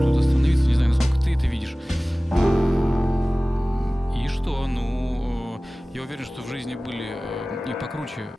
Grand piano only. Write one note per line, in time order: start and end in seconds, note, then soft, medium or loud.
0.00 2.36 E3 soft
0.00 2.38 C4 soft
0.00 2.39 D4 soft
0.00 2.41 A#4 medium
2.31 5.33 F2 medium
2.31 5.37 F3 soft
2.38 5.40 A3 medium
2.38 5.43 E4 soft
2.43 5.45 G4 medium